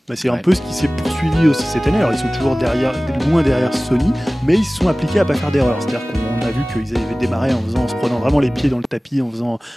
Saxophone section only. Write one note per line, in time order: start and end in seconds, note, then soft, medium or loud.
0.79 1.01 B3 medium
0.79 1.01 D#4 medium
0.79 1.01 F#4 medium
1.05 1.27 B3 medium
1.05 1.27 D#4 medium
1.05 1.27 G#4 medium
1.32 1.54 B3 medium
1.32 1.54 D#4 medium
1.32 1.54 F#4 medium
1.59 1.81 G#3 medium
1.59 1.81 B3 medium
1.59 1.81 D#4 loud
1.86 2.08 B3 medium
1.86 2.08 D#4 medium
1.86 2.08 F#4 medium
2.13 2.51 B3 medium
2.13 2.51 D#4 medium
2.13 2.51 F#4 medium
5.09 5.30 B3 medium
5.09 5.30 D#4 medium
5.09 5.30 F#4 medium
5.35 5.56 C#4 medium
5.35 5.56 E4 medium
5.35 5.56 G#4 loud
5.62 5.84 B3 medium
5.62 5.83 D#4 medium
5.62 5.83 F#4 medium
5.87 6.09 D#3 medium
5.87 6.09 B3 medium
5.87 6.09 D#4 loud
6.14 6.36 B3 medium
6.14 6.36 D#4 medium
6.14 6.36 F#4 medium
6.40 6.79 B3 medium
6.40 6.79 D#4 medium
6.40 6.79 F#4 loud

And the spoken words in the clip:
Bah, c'est un peu ce qui s'est poursuivi aussi cette année. Alors, ils sont toujours derrière, loin derrière Sony, mais ils se sont appliqués à pas faire d'erreur. C'est-à-dire qu'on a vu qu'ils avaient démarré en, faisant, en se prenant vraiment les pieds dans le tapis, en faisant